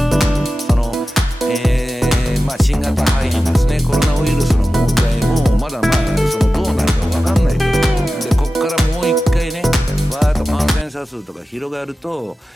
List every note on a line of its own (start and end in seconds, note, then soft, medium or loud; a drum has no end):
0.00 0.65 D4 medium
0.11 0.44 G1 medium
0.11 0.91 B3 medium
0.11 0.91 E4 medium
0.11 0.91 B4 loud
0.11 closed hi-hat soft
0.11 cabasa medium
0.21 kick loud
0.21 clap loud
0.21 closed hi-hat medium
0.21 cabasa medium
0.35 closed hi-hat medium
0.35 cabasa soft
0.46 open hi-hat loud
0.59 closed hi-hat medium
0.59 cabasa medium
0.69 kick loud
0.69 closed hi-hat medium
0.69 cabasa medium
0.83 closed hi-hat soft
0.83 cabasa soft
0.93 1.04 B3 loud
0.93 1.03 E4 medium
0.93 1.03 B4 loud
0.93 open hi-hat loud
1.08 cabasa medium
1.17 kick loud
1.17 clap loud
1.17 closed hi-hat medium
1.17 cabasa medium
1.31 closed hi-hat soft
1.31 cabasa soft
1.41 1.57 B3 medium
1.41 1.57 E4 medium
1.41 1.57 B4 loud
1.41 open hi-hat loud
1.55 cabasa medium
1.65 1.76 E1 loud
1.65 1.75 B3 medium
1.65 1.75 E4 medium
1.65 1.75 B4 medium
1.65 kick loud
1.65 closed hi-hat medium
1.65 cabasa medium
1.78 closed hi-hat soft
1.78 cabasa soft
1.89 open hi-hat loud
2.02 2.24 E1 medium
2.02 2.10 B3 medium
2.02 2.10 E4 medium
2.02 2.10 B4 loud
2.02 closed hi-hat soft
2.02 cabasa medium
2.12 kick loud
2.12 clap loud
2.12 closed hi-hat medium
2.12 cabasa medium
2.26 2.47 G1 loud
2.26 closed hi-hat medium
2.26 cabasa soft
2.36 open hi-hat loud
2.50 closed hi-hat medium
2.50 cabasa medium
2.60 kick loud
2.60 closed hi-hat medium
2.60 cabasa medium
2.73 2.95 D2 loud
2.73 closed hi-hat soft
2.73 cabasa soft
2.84 open hi-hat loud
2.97 3.19 D2 medium
2.97 cabasa medium
3.07 kick loud
3.07 clap loud
3.07 closed hi-hat medium
3.07 cabasa medium
3.21 3.53 E2 loud
3.21 closed hi-hat soft
3.21 cabasa soft
3.31 open hi-hat loud
3.46 cabasa medium
3.55 3.67 E1 loud
3.55 3.71 B3 medium
3.55 3.71 E4 medium
3.55 3.71 B4 medium
3.55 kick loud
3.55 closed hi-hat medium
3.55 cabasa medium
3.69 3.90 E1 loud
3.69 closed hi-hat soft
3.69 cabasa soft
3.79 open hi-hat loud
3.92 4.25 G1 loud
3.92 4.72 B3 medium
3.92 4.72 E4 medium
3.92 4.72 B4 medium
3.92 closed hi-hat soft
3.92 cabasa medium
4.02 kick loud
4.02 clap loud
4.02 closed hi-hat medium
4.02 cabasa medium
4.16 closed hi-hat soft
4.16 cabasa soft
4.27 4.49 E1 medium
4.27 open hi-hat loud
4.40 closed hi-hat soft
4.40 cabasa medium
4.50 4.73 E2 loud
4.50 kick loud
4.50 closed hi-hat medium
4.50 cabasa medium
4.64 closed hi-hat soft
4.64 cabasa soft
4.74 4.96 E1 loud
4.74 4.84 B3 loud
4.74 4.84 E4 medium
4.74 4.84 B4 loud
4.74 open hi-hat loud
4.88 cabasa medium
4.98 5.20 G1 medium
4.98 kick loud
4.98 clap loud
4.98 closed hi-hat medium
4.98 cabasa medium
5.12 closed hi-hat soft
5.12 cabasa soft
5.22 5.44 E1 loud
5.22 5.37 B3 loud
5.22 5.37 E4 medium
5.22 5.37 B4 loud
5.22 open hi-hat loud
5.36 cabasa medium
5.46 5.57 E1 loud
5.46 5.56 B3 medium
5.46 5.56 E4 medium
5.46 5.56 B4 medium
5.46 kick loud
5.46 closed hi-hat medium
5.46 cabasa medium
5.59 closed hi-hat soft
5.59 cabasa soft
5.69 open hi-hat loud
5.83 6.05 E1 medium
5.83 5.91 B3 medium
5.83 5.91 E4 medium
5.83 6.16 E4 medium
5.83 5.91 B4 loud
5.83 closed hi-hat soft
5.83 cabasa medium
5.93 kick loud
5.93 clap loud
5.93 closed hi-hat medium
5.93 cabasa medium
6.07 6.28 G1 loud
6.07 closed hi-hat soft
6.07 cabasa soft
6.17 6.54 A4 loud
6.17 open hi-hat loud
6.31 closed hi-hat soft
6.31 cabasa medium
6.41 kick loud
6.41 closed hi-hat medium
6.41 cabasa medium
6.54 6.76 D2 loud
6.54 closed hi-hat soft
6.54 cabasa soft
6.65 open hi-hat loud
6.78 7.00 D2 medium
6.78 cabasa medium
6.88 kick loud
6.88 clap loud
6.88 closed hi-hat medium
6.88 cabasa medium
7.02 7.34 E2 medium
7.02 closed hi-hat soft
7.02 cabasa soft
7.12 open hi-hat loud
7.26 cabasa medium
7.36 7.47 E1 medium
7.36 7.52 B3 medium
7.36 7.52 E4 medium
7.36 7.52 B4 medium
7.36 kick loud
7.36 closed hi-hat medium
7.36 cabasa medium
7.50 7.71 E1 loud
7.50 closed hi-hat soft
7.50 cabasa soft
7.60 8.27 G4 loud
7.60 open hi-hat loud
7.73 8.06 G1 medium
7.73 8.53 B3 medium
7.73 8.53 E4 medium
7.73 8.53 B4 medium
7.73 closed hi-hat soft
7.73 cabasa medium
7.83 kick loud
7.83 clap loud
7.83 closed hi-hat medium
7.83 cabasa medium
7.97 closed hi-hat medium
7.97 cabasa soft
8.07 open hi-hat loud
8.21 closed hi-hat medium
8.21 cabasa medium
8.31 kick loud
8.31 closed hi-hat medium
8.31 cabasa medium
8.45 closed hi-hat soft
8.45 cabasa soft
8.55 8.65 B3 loud
8.55 8.65 E4 medium
8.55 8.65 B4 loud
8.55 open hi-hat loud
8.69 cabasa medium
8.78 kick loud
8.78 clap loud
8.78 closed hi-hat medium
8.78 cabasa medium
8.93 closed hi-hat soft
8.93 cabasa soft
9.03 9.18 B3 loud
9.03 9.18 E4 medium
9.03 9.18 B4 loud
9.03 open hi-hat loud
9.17 cabasa medium
9.26 9.38 E1 medium
9.26 9.37 B3 medium
9.26 9.37 E4 medium
9.26 9.37 B4 medium
9.26 kick loud
9.26 closed hi-hat medium
9.26 cabasa medium
9.40 closed hi-hat soft
9.40 cabasa soft
9.50 open hi-hat loud
9.64 9.86 E1 loud
9.64 9.72 B3 medium
9.64 9.72 E4 medium
9.64 9.72 B4 loud
9.64 closed hi-hat soft
9.64 cabasa medium
9.74 kick loud
9.74 clap loud
9.74 closed hi-hat medium
9.74 cabasa medium
9.88 10.09 G1 loud
9.88 closed hi-hat medium
9.88 cabasa soft
9.98 open hi-hat loud
10.12 closed hi-hat medium
10.12 cabasa medium
10.22 kick loud
10.22 closed hi-hat medium
10.22 cabasa medium
10.35 10.57 D2 loud
10.35 closed hi-hat soft
10.35 cabasa soft
10.46 open hi-hat loud
10.59 10.81 D2 medium
10.59 cabasa medium
10.69 kick loud
10.69 clap loud
10.69 closed hi-hat medium
10.69 cabasa medium